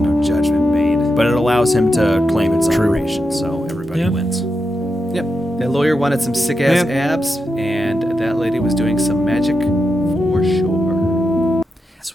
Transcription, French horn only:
Already playing: D4
1.44 F#4
1.95 E4
2.98 C#4
4.06 A#3
6.92 C#4
7.47 E4
8.61 D4
10.17 F#4
10.68 E4

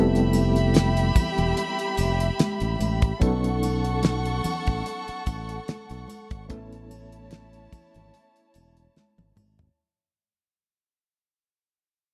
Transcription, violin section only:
Already playing: G4 E5 B5
3.21 A4 F#5 C#6
6.50 E4 C#5 A5

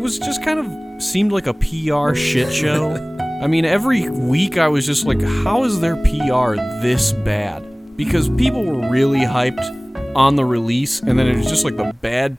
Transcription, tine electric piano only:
Already playing: A3 C#4 E4 G#4
2.04 B3
2.09 D#3 F#4
2.17 G#4
3.93 B3 D#4
3.97 F#4 G#4
5.02 A3
5.06 C#4
5.10 E4
5.15 G#4
8.02 A3
8.06 C#4
8.11 E4
8.15 F#4
11.03 A3
11.07 C#4
11.11 E4 F#4
11.22 G#4

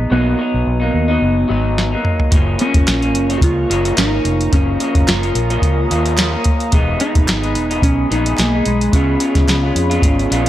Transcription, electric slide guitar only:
0.12 B3
2.61 C#4
3.38 F#4
3.43 F4
3.98 D#4
4.53 C#4
5.07 F4
7.01 D#4
7.83 C#4
8.12 D#4
8.40 A#3
8.67 G#3
8.94 C#4

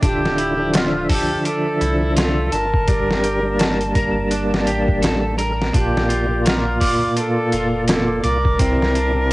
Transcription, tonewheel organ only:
0.02 D3 D4 F4 E5
0.57 D3 D4
0.62 F3 E5
2.52 D3 D4 F4 E5
2.87 G3 D4 G4 A#4
3.43 G3 D4
3.47 A#3 A5
5.37 G3 D4 A4 A#4
5.73 A#2 A#3 F4 D5
6.28 A#2 A#3
6.33 F4 D5
8.23 A#2 A#3 F4 D5
8.58 C3 C4 E4 D5
9.14 C3 C4
9.18 E4 D5

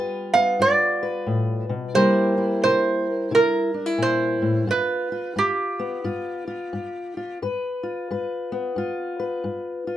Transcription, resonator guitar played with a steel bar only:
0.34 F5
0.62 D5
1.95 C5
2.64 C5
3.35 A#4
4.02 C5
4.71 B4
5.38 G4

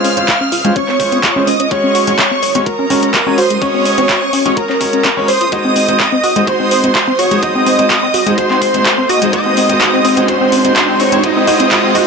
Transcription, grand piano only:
Already playing: G#3 C#4 F4 C5
0.17 G#3 C#4 F4 C5
0.65 G#3 C#4 F4 C5
1.00 G#3 C#4 F4 C5
1.36 G#3 C#4 F4 C5
1.71 G#3 C#4 F#4 C#5
2.07 G#3 C#4 F#4 C#5
2.55 G#3 C#4 F#4 C#5
2.90 G#3 C#4 F#4 C#5
3.26 G#3 C#4 F#4 C#5
3.62 G#3 C#4 F#4 C#5
3.98 G#3 C#4 F#4 C#5
4.46 G#3 C#4 F#4 C#5
4.81 G#3 C#4 F#4 C#5
5.17 G#3 C#4 F#4 C#5
5.52 G#3 D#4 F#4 C5
5.88 G#3 D#4 F#4 C5
6.36 G#3 D#4 F#4 C5
6.47 G#3 D#4 F#4 C5
6.84 G#3 D#4 F#4 C5
7.31 G#3 D#4 F#4 C5
7.43 G#3 D#4 F#4 C5
7.79 G#3 D#4 F#4 C5
8.27 G#3 D#4 F#4 C5
8.38 G#3 D#4 F#4 C5
8.74 G#3 D#4 F#4 C5
9.22 G#3 D#4 F#4 C5
9.33 G#3 D#4 F#4 C5
9.69 G#3 D#4 F#4 C5
9.81 G#3 D#4 F#4 C5
10.17 G#3 D#4 F#4 C5
10.28 G#3 D#4 F#4 C5
10.65 G#3 D#4 F#4 C5
10.76 G#3 D#4 F#4 C5
11.12 G#3 D#4 F#4 C5
11.24 G#3 D#4 F#4 C5
11.47 G#3 D#4 F#4 C5
11.71 G#3 D#4 F#4 C5
11.95 G#3 D#4 F#4 C5

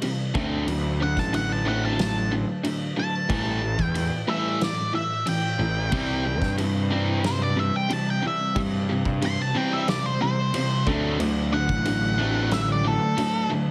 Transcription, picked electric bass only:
0.35 D2
0.67 D2
1.17 A1
3.30 A1
3.79 E2
5.59 A1
5.92 C2
6.42 G2
8.56 G2
9.05 G2
10.87 D2
11.20 D2
11.69 A1

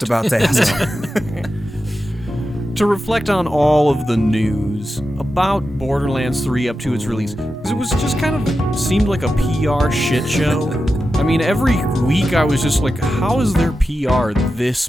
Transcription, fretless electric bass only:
0.39 G#1
0.66 G#1
1.19 G#1
1.74 G#1
2.14 A#1
2.28 B1
2.55 A#1
3.08 D#2
3.63 B1
3.89 D#2
4.03 muted fretless electric bass stroke
4.16 C#2
4.43 C#2
4.97 C#2
5.50 C#2
5.91 C#2
6.04 D#2
6.31 C#2
6.85 G#2
7.38 D#2
7.65 G#2
7.79 muted fretless electric bass stroke
7.92 G#1
8.04 G#1
8.45 B1
8.86 G#1
9.00 G#2
9.13 muted fretless electric bass stroke
9.26 G#1
9.80 G#1
9.93 D#2
10.34 G#1
10.62 muted fretless electric bass stroke
10.74 D#2
10.88 G#1
11.28 G#1
11.41 muted fretless electric bass stroke
11.54 G#1
11.69 G#1
11.81 G#1
12.22 B1
12.63 G#1
12.76 G#2
12.89 muted fretless electric bass stroke
13.02 G#1
13.56 G#1
14.10 G#1
14.36 G#1

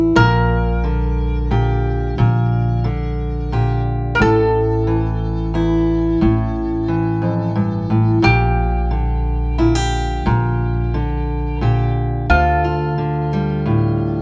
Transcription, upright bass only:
Already playing: A1
0.18 A#1
2.19 A#1
4.21 A1
6.22 A1
8.25 A#1
10.27 A#1
12.30 D2

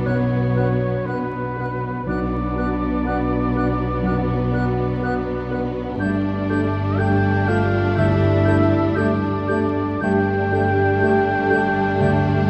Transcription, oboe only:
0.06 C#5
1.06 B4
2.07 D5
6.01 D5
6.98 G5
7.48 F5
7.98 E5
8.97 D5
10.03 G5

